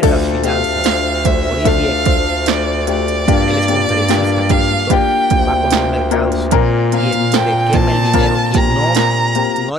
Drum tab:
CC |x---------------|----------------|----------------|
HH |x-xxx-x-x-x-x-xx|x-xxx-x-x-x-x-xx|x-xxx-x-x-x-x-xx|
SD |----o-------o---|----o-------o---|----o-------o---|
BD |o-----o-o-o-----|o-----o-o-o-----|o-----o-o-o-----|